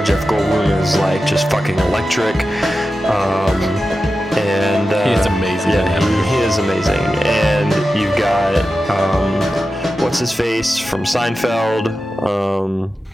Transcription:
Already playing: A1 A2 E3 A3 C4 E4 C5 D5 E5
0.08 D2 D3 A3 C4 D4 F4 C5 D5, kick, clap, ride, tambourine
0.23 F4
0.37 F3 A3 D4 F4 C5 F5, ride
0.51 D5, clap
0.65 D3 A3 D4 F4 C5 D5, kick, ride
0.79 D4
0.93 D3 A3 C4 D4 F4 C5 D5 A5, snare, clap, ride, tambourine
1.07 F4
1.22 D3 A3 D4 F4 C5 D5, ride
1.36 D5, clap, tambourine
1.49 A3 C4 D4 F4 C5 D5, clap, ride
1.64 D4, tambourine
1.77 E2 B2 E3 G#3 B3 E4 G#4 B4 E5 B5, kick, clap, ride, tambourine
1.92 G#4
2.06 G#3 B3 E4 B4 D5, clap, ride
2.20 E5, clap, tambourine
2.34 B1 E3 G#3 B3 E4 G#4 B4 D5 G#5, kick, ride
2.47 E4, clap
2.62 E2 B2 E3 G#3 B3 E4 B4 E5 G#5, snare, clap, ride, tambourine
2.76 G#4
2.90 G#3 B3 E4 B4 E5, ride
3.04 E5, clap
3.19 D3 E3 G#3 B3 E4 G#4 B4 D5 E5, ride, tambourine
3.33 E4
3.46 A1 A2 E3 A3 C4 E4 C5 E5, kick, clap, ride, tambourine
3.62 C5
3.75 G#3 A3 C4 E4 C5 D5 G#5, ride
3.90 E5, clap
4.03 A2 E3 A3 C4 E4 A4 C5 E5, kick, ride
4.19 E4
4.31 A2 E3 A3 C4 E4 C5 E5 A5, snare, clap, ride, tambourine
4.47 A4
4.59 A2 A3 C4 E4 C5 E5, ride
4.74 E5, clap, tambourine
4.87 A3 C4 E4 A4 C5 E5 A5, clap, ride
5.03 E4, tambourine
5.16 A1 E2 A2 E3 A3 C4 E4 C5 E5 A5, kick, clap, ride, tambourine
5.31 A4
5.44 A3 C4 E4 C5, ride
5.59 E5, clap
5.71 E2 E3 A3 C4 E4 A4 C5 E5, kick, ride
5.87 E4
6.00 A2 E3 A3 C4 E4 C5 D5 E5 C6, snare, clap, ride, tambourine
6.15 A4
6.29 A3 C4 E4 C5 D5, ride
6.43 E5, clap, tambourine
6.56 E3 A3 C4 E4 A4 C5 D5 E5, ride
6.72 E4, tambourine
6.85 D2 D3 F3 A3 C4 D4 F4 C5 D5 F5, kick, clap, ride, tambourine
7.00 F4
7.14 A3 D4 F4 C5 F5 A5, ride
7.28 D5, clap
7.42 D3 A3 C4 D4 F4 C5, kick, ride
7.57 D4
7.70 D3 A3 C4 D4 F4 C5 D5, snare, clap, ride, tambourine
7.85 F4
7.99 B1 A3 D4 F4 C5 F5, ride
8.13 D5, clap, tambourine
8.26 A3 D4 F4 C5, clap, ride
8.41 D4, tambourine
8.55 E2 B2 E3 G#3 B3 E4 G#4 B4 E5, kick, clap, ride, tambourine
8.70 G#4
8.84 G#3 B3 E4 B4 E5, ride, tambourine
8.99 E5, clap, tambourine
9.13 B1 E3 G#3 B3 E4 G#4 B4 E5, kick, ride, tambourine
9.27 E4, tambourine
9.41 E2 B2 E3 G#3 B3 E4 B4 E5, snare, clap, tambourine
9.55 G#4, snare, tambourine
9.70 G#3 B3 E4 B4 E5, tambourine
9.84 E5, snare, clap
9.97 E3 G#3 B3 E4 G#4 B4 D5, snare, tambourine
10.12 E4, snare
10.27 A2 E5
10.57 C4
10.84 A3 G#5
11.13 E3
11.41 E4
11.70 C5
11.98 A2 A5

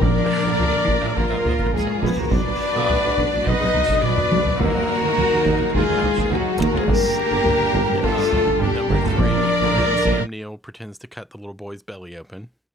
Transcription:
0.00 A#1 A#2 D3 A#3 D4 A#4 D5 D6, taiko
0.05 A#1
0.16 A#1 F3
0.45 A#1 D3
0.59 A#1 F3, taiko low
0.74 A#1 D3
0.88 A#1 D3, taiko
1.01 A#1 F3
1.16 A#1 D3 A#3 F4 A#4 A#5, taiko
1.31 A#1 F3
1.44 A#1 D3, taiko low
1.58 A#1 D3, taiko
1.73 A#1 F3 G#3 F4 G#4 G#5, taiko low
2.02 A#1 D3 B3 G#4 B4 B5, taiko
2.16 A#1 F3 A#3 F#4 A#4 A#5, taiko low
2.21 A#4
2.31 B1 D3 D4 F#4 B4 D5 D6, taiko
2.35 D5
2.46 B1 F#3
2.75 B1 D3
2.89 B1 F#3, taiko low
3.03 B1 D3
3.18 B1 D3, taiko
3.34 B1 F#3
3.45 B1 D3 D#4 B4 D#5 D#6, taiko
3.61 B1 F#3
3.75 B1 D3, taiko low
3.89 B1 D3, taiko
4.02 B1 D4 B4 D5 D6, taiko mid
4.06 F#3
4.18 taiko low-mid
4.31 B1 D3, taiko high
4.46 B1 F#3, taiko low
4.59 D#2 D#3 A#3 F#4 A#4 A#5, taiko
4.64 D#3 D#4
4.74 D#2 F#3
5.02 D#2
5.06 D#3
5.17 D#2 F#3, taiko low
5.31 D#2 D#3
5.45 D#2 D#3, taiko
5.60 D#2 F#3
5.73 D#2 D#3 G#3 F4 G#4 G#5, taiko
5.89 D#2 F#3
6.02 D#2 D#3, taiko low
6.16 D#2 D#3, taiko
6.30 D#2 F#3 D#4 F#4 F#5, taiko low
6.58 D#2 D#3 A#3 F#4 A#4 A#5, taiko
6.62 A#4
6.72 D#2 F#3 G#3 F4 G#4 G#5, taiko low
6.77 G#4
6.86 G1 D3 A#3 D4 G4 A#4 A#5, taiko
6.90 G4 A#4
7.02 G1 G3
7.30 G1 D3
7.43 G1 G3, taiko low
7.58 G1 D3
7.71 G1 D3, taiko
7.87 G1 G3
8.02 G1 D3 A3 F4 A4 A5, taiko
8.16 G1 G3
8.31 G1 D3, taiko low
8.45 G1 D3, taiko
8.59 G1 G3 D4 G4 G5, taiko low
8.89 G1 D3 A#3 G4 A#4 A#5, taiko
9.04 G1 G3 A3 F4 A4 A5, taiko low
9.17 A#1 A#2 D3 A#3 D4 A#4 D5 D6, taiko
9.21 A#4
9.32 A#1 F3
9.61 A#1 D3
9.75 A#1 F3, taiko low
9.90 A#1 D3
10.05 A#1 D3, taiko
10.19 A#1 F3

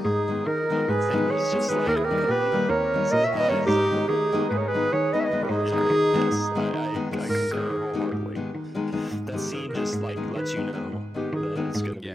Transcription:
0.04 G#2 D#4 G#4
0.28 D#3 G#3 B3 D#4
0.47 D#3 D#4 A#4
0.70 D#3 G#3 B3 D#4
0.88 G#2 G#4 B4
1.12 D#3 G#3 B3 D#4
1.30 D#3 G#4 C#5
1.52 D#3 G#3 B3 D#4
1.69 D#3 G#3 B3 D#4 G#4 B4
1.86 D#2 G4 A#4
1.95 E4 G#4
2.03 G4 A#4
2.11 D#3 G3 A#3 D#4
2.28 A#2 G4 B4
2.52 D#3 G3 A#3 D#4
2.69 D#2 A#4 C#5
2.94 D#3 G3 A#3 D#4
3.11 A#2 A#4 D#5
3.24 C#5 E5
3.33 D#3 G3 A#3 D#4
3.38 B4 D#5
3.49 D#3 G3 A#3 D#4 A#4 C#5
3.66 G#2 D#4 G4
3.91 D#3 G#3 B3 D#4
4.08 D#3 D#4 G#4
4.32 D#3 G#3 B3 D#4
4.49 G#2 G#4 B4
4.58 A#4 C#5
4.67 G#4 B4
4.74 D#3 G#3 B3 D#4
4.93 D#3 G#4 C#5
5.13 D#3 G#3 B3 D#4 B4 D#5
5.20 C#5 E5
5.25 B4 D#5
5.31 D#3 G#3 B3 D#4
5.43 G4 A#4
5.48 G#2 D#4 G#4
5.71 D#3 G#3 B3 D#4
5.90 D#3
6.13 D#3 G#3 B3 D#4
6.31 G#2
6.55 D#3 G#3 B3 D#4
6.73 D#3
6.94 D#3 G#3 B3 D#4
7.11 D#3 G#3 B3 D#4
7.29 G#2 A#4
7.52 D#3 G#3 B3 D#4 G#4
7.70 D#3
7.94 D#3 G#3 B3 D#4 G4
8.12 G#2
8.35 D#3 G#3 B3 D#4
8.54 D#3
8.75 D#3 G#3 B3 D#4
8.92 D#3 G#3 B3 D#4
9.11 G#2
9.32 D#3 G#3 B3 D#4 G4
9.52 D#3 G#4
9.69 A#4
9.74 D#3 G#3 B3 D#4 G#4
9.93 G#2
10.16 D#3 G#3 B3 D#4
10.36 D#3 B4
10.56 D#3 G#3 B3 D#4
10.73 D#3 G#3 B3 D#4
10.92 G#2
11.14 D#3 G#3 B3 D#4 G4
11.33 D#3 G#4
11.56 D#3 G#3 B3 D#4 G#4
11.74 G#2

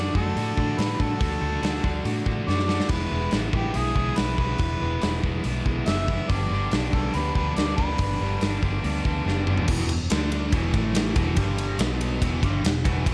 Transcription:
Already playing: D3 A3 D4 F#4 D5
0.15 F#2 D3 A3 D4 F#4 A4, kick
0.36 A2 D3 A3 D4 F#4, open hi-hat
0.57 A2 D3 A3 D4 F#4, kick
0.78 A2 D3 A3 D4 F#4 B4, snare, open hi-hat
0.99 A2 D3 A3 D4 F#4 A4, kick
1.20 D2 D3 A3 D4 F#4, kick, open hi-hat
1.41 D2 D3 A3 D4 F#4
1.61 D2 D3 A3 D4 F#4, snare, open hi-hat
1.82 D2 D3 A3 D4 F#4, kick
2.04 A2 D3 A3 D4 F#4, open hi-hat
2.25 A2 D3 A3 D4 F#4, kick
2.47 F#2 D3 A3 D4 F#4 D5, snare
2.59 snare
2.68 D3 A3 D4 F#4, snare
2.80 snare
2.89 E1 E3 G#3 B3 E4 B4, kick, open hi-hat, splash
3.10 E1 E3 G#3 B3 E4
3.31 A1 E3 G#3 B3 E4, snare, open hi-hat
3.53 A1 E3 G#3 B3 E4 G4, kick
3.74 B1 E3 G#3 B3 E4 G#4, open hi-hat
3.95 B1 E3 G#3 B3 E4, kick
4.16 B1 E3 G#3 B3 E4 B4, snare, open hi-hat
4.38 B1 E3 G#3 B3 E4 B4, kick
4.58 E1 E3 G#3 B3 E4, kick, open hi-hat
4.80 E1 E3 G#3 B3 E4
5.01 E1 E3 G#3 B3 E4, snare, open hi-hat
5.23 E1 E3 G#3 B3 E4, kick
5.44 B1 E3 G#3 B3 E4, open hi-hat
5.65 B1 E3 G#3 B3 E4, kick
5.86 F#1 E3 G#3 B3 E4 E5, snare, open hi-hat
6.07 E3 G#3 B3 E4, kick
6.29 G1 G2 D3 G3 B3 D4 D5, kick, open hi-hat
6.51 G1 G2 D3 G3 B3 D4
6.71 B1 G2 D3 G3 B3 D4, snare, open hi-hat
6.93 B1 G2 D3 G3 B3 D4 A4, kick
7.14 D2 G2 D3 G3 B3 D4 B4, open hi-hat
7.35 D2 G2 D3 G3 B3 D4 B4, kick
7.56 D2 G2 D3 G3 B3 D4 D5, snare, open hi-hat
7.77 D2 G2 D3 G3 B3 D4 B4, kick
7.98 G1 G2 D3 G3 B3 D4, kick, open hi-hat
8.21 G1 G2 D3 G3 B3 D4
8.41 G1 G2 D3 G3 B3 D4, snare, open hi-hat
8.62 G1 G2 D3 G3 B3 D4, kick
8.83 D2 G2 D3 G3 B3 D4, open hi-hat
9.05 D2 G2 D3 G3 B3 D4, kick
9.26 F#1 G2 D3 G3 B3 D4, snare
9.47 G2 D3 G3 B3 D4, mid tom
9.57 floor tom
9.68 E1 E2 B2 E3, kick, crash
9.89 E1 E2 B2, ride
10.10 D2 D3 A3 D4, snare, ride
10.32 ride
10.52 E1 E2 B2 E3, kick, ride
10.74 A1 A2 E3 A3, kick, ride
10.95 snare, ride
11.16 E1 E2 B2 E3, kick, ride
11.37 G1 G2 D3 G3, kick, ride
11.58 ride
11.79 B1 B2 F#3 B3, snare, ride
12.01 ride
12.21 E1 E2 B2 E3, kick, ride
12.43 G1 G2 D3 G3, kick, ride
12.64 E1 E2 B2, snare, ride
12.84 E1 E2 B2 E3, kick, ride
13.06 E1 E2 B2 E3, kick, ride

